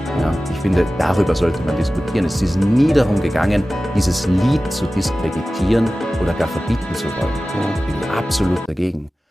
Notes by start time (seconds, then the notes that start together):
Already playing: C#2 C#3 G#3 B3 C#4 E4 F#4 G#4
0.06 G#3 B3 C#4 D4 F#4, shaker
0.14 E4
0.19 kick, low conga, shaker
0.33 high conga, shaker
0.46 shaker
0.60 shaker
0.73 B1 D3 A3 B3 C#4 D4 F#4 B4, kick, low conga, shaker
0.87 high conga, shaker
1.00 shaker
1.14 A3 C#4 D4 F#4 B4, shaker
1.27 kick, shaker
1.41 high conga, shaker
1.54 cross-stick, low conga, shaker
1.68 A3 C#4 D4 F#4 C#5, cross-stick, shaker
1.81 kick, shaker
1.95 high conga, shaker
2.08 cross-stick, high conga, shaker
2.22 shaker
2.35 kick, low conga, shaker
2.49 high conga, shaker
2.62 cross-stick, shaker
2.76 shaker
2.89 B1 A3 D4 F#4 C#5 D5, kick, low conga, shaker
3.03 high conga, shaker
3.17 shaker
3.30 shaker
3.43 kick, shaker
3.57 high conga, shaker
3.70 A3 C#4 D4 F#4 B4, cross-stick, low conga, shaker
3.84 cross-stick, shaker
3.97 kick, shaker
4.11 high conga, shaker
4.24 cross-stick, high conga, shaker
4.38 A3 C#4 D4 F#4 B4, shaker
4.51 kick, low conga, shaker
4.65 cross-stick, high conga, shaker
4.78 shaker
4.92 shaker
5.05 C#3 G#3 B3 C#4 E4 G#4 B4, kick, low conga, shaker
5.19 high conga, shaker
5.33 shaker
5.46 B3 C#4 E4 G#4 C#5, shaker
5.59 kick, shaker
5.73 high conga, shaker
5.86 cross-stick, low conga, shaker
6.00 B3 C#4 E4 G#4 C#5, cross-stick, shaker
6.13 kick, shaker
6.27 high conga, shaker
6.40 cross-stick, high conga, shaker
6.54 shaker
6.67 kick, low conga, shaker
6.81 high conga, shaker
6.94 cross-stick, shaker
7.09 shaker
7.21 B3 C#4 E4 G#4 C#5, kick, low conga, shaker
7.35 high conga, shaker
7.49 shaker
7.62 shaker
7.75 kick, shaker
7.89 high conga, shaker
8.02 B3 C#4 E4 G#4 B4, cross-stick, low conga, shaker
8.17 cross-stick, shaker
8.30 kick, shaker
8.44 high conga, shaker
8.56 B5, cross-stick, high conga, shaker